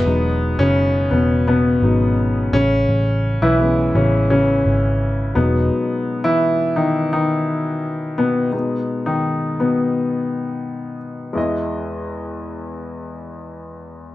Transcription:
<<
  \new Staff \with { instrumentName = "Grand piano" } { \clef bass \time 4/4 \key e \major \tempo 4 = 85 << { <b, b>8. <cis cis'>8. <b, b>8 <b, b>4. <cis cis'>8~ | <cis cis'>8. <e e'>8. <cis cis'>8 <cis cis'>4. <b, b>8~ | <b, b>8. <e e'>8. <dis dis'>8 <dis dis'>4. <b, b>8~ | <b, b>8. <dis dis'>8. <b, b>2 r8 |
<gis e' dis''>1 | } \\ { <fis gis dis'>8 r2 <fis gis dis'>8 r4 | r4 <gis b cis'>4. r4 <fis gis dis'>8~ | <fis gis dis'>2.~ <fis gis dis'>8 r8 | <gis b dis'>1 |
e,1 | } >> }
  \new Staff \with { instrumentName = "Picked electric bass" } { \clef bass \time 4/4 \key e \major e,,8. fis,,8. e,,4 gis,,4 a,,8 | a,,8. b,,8. a,,4 gis,,4 e,,8 | r1 | r1 |
r1 | }
>>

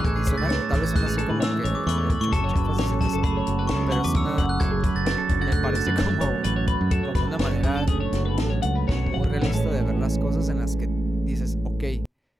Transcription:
<<
  \new Staff \with { instrumentName = "Glockenspiel" } { \time 5/4 \key a \major \tempo 4 = 131 gis'''8. a'''16 a'''8. gis'''16 fis'''4 e'''8. d'''16 cis'''8. cis'''16 | a''4. a''8 b''4 cis'''8 cis'''16 d'''16 e'''8. fis'''16 | gis'''8. a'''16 a'''8. gis'''16 fis'''8 a'''2~ a'''8~ | a'''1 r4 |
r1 r4 | }
  \new Staff \with { instrumentName = "Clean electric guitar" } { \time 5/4 \key a \major a'16 gis'16 b'8 cis''16 a'8 fis'8 gis'16 a'16 b'16 cis''16 e''16 cis''8 b'16 cis''16 b'8 | a'16 cis''16 b'16 a'16 cis''16 a'16 gis'16 a'16 gis'16 cis''8 b'16 a'16 cis''16 fis''16 b'16 cis''8 fis''8 | a'16 gis'16 b'8 cis''16 a'8 fis'8 gis'16 a'16 b'16 cis''16 e''16 cis''8 b'16 cis''16 b'8 | a'16 cis''16 b'16 a'16 cis''16 a'16 gis'16 a'16 gis'16 cis''8 b'16 a'16 cis''16 fis''16 b'16 cis''8 fis''8 |
<cis'' e'' a''>1~ <cis'' e'' a''>4 | }
  \new Staff \with { instrumentName = "Clean electric guitar" } { \time 5/4 \key a \major << { gis'4 b16 cis'8. gis8 gis'8 gis4 gis'4 | fis'4 cis'4 a8 fis'8 a4 fis'4 | e'16 fis'8. b16 cis'8. a8 fis'8 a4 fis'4 | fis'4 b16 cis'8. a8 fis'8 a4 fis'4 |
<e gis cis'>1~ <e gis cis'>4 | } \\ { a,4. e4. e,4 a,4 | fis,4. fis4. cis4 fis,4 | fis,4. d4. fis,4 fis,4 | fis,4. d4. fis,4 fis,4 |
a,1~ a,4 | } >> }
  \new Staff \with { instrumentName = "Fingered electric bass" } { \clef bass \time 5/4 \key a \major a,,8. cis,8 r16 a,,8 a,,8. a,8. a,,16 r16 e,8. a,16 | fis,,8 fis,,8 a,,8. fis,,8. fis,,8 cis,8. e,8 r16 fis,,8 | fis,,8. fis,,8 r16 fis,,8 fis,,8. fis,8. fis,,16 r16 a,,8. fis,16~ | fis,16 r16 fis,,16 r16 fis,,8. fis,,8. fis,,8 a,,8 cis,8 b,,8 a,,8 |
a,,1~ a,,4 | }
  \new DrumStaff \with { instrumentName = "Drums" } \drummode { \time 5/4 <hh bd>8 <hh bd>8 <hh sn>8 <hh bd sn>8 <hh bd sn>8 hh8 <hh sn>8 hh8 hh8 <hh bd>8 | <hh bd>8 <hh bd>8 <hh sn>8 <hh bd sn>8 <hh bd>8 hh8 <hh sn>8 hh8 <hh bd>8 <hh bd>8 | <hh bd>8 <hh bd>8 <hh sn>8 <hh bd>8 <hh bd>8 hh8 <hh sn>8 hh8 hh8 <hh bd>8 | <hh bd>8 <hh bd sn>8 <hh sn>8 <hh bd>8 <hh bd>8 <hh sn>8 <hh sn>8 hh8 \tuplet 3/2 { <bd sn>8 bd8 bd8 } |
<sn tomfh>4 r4 r4 r4 r4 | }
>>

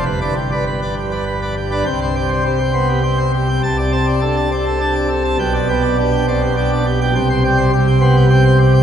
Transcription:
<<
  \new Staff \with { instrumentName = "Pipe organ" } { \time 3/4 \key g \mixolydian \tempo 4 = 102 << { b'16 <b' d''>16 g'16 <b' d''>16 b'16 <b' d''>16 g'16 <b' d''>16 b'16 <b' d''>16 g'16 <b' d''>16 | g''16 c''16 g''16 c''16 g'16 g''16 c''16 g'16 g''16 c''16 g'16 g''16 | a''16 d''16 a''16 d''16 a'16 a''16 d''16 a'16 a''16 d''16 a'16 a''16 | g''16 d''16 g''16 d''16 g'16 g''16 d''16 g'16 g''16 d''16 g'16 g''16 |
g''16 c''16 g''16 c''16 g'16 g''16 c''16 g'16 g''16 c''16 g'16 g''16 | } \\ { g,16 d'16 r2 r16 d'16 | c8 g8 c'8 b8 c'8 r8 | c8 c'8 d'8 c'8 d'8 r8 | b,8 b8 d'8 c'8 d'8 r8 |
c8 g8 c'8 b8 c'8 r8 | } >> }
  \new Staff \with { instrumentName = "Pipe organ" } { \clef bass \time 3/4 \key g \mixolydian g,,2. | c,2. | c,2. | b,,2. |
c,2. | }
>>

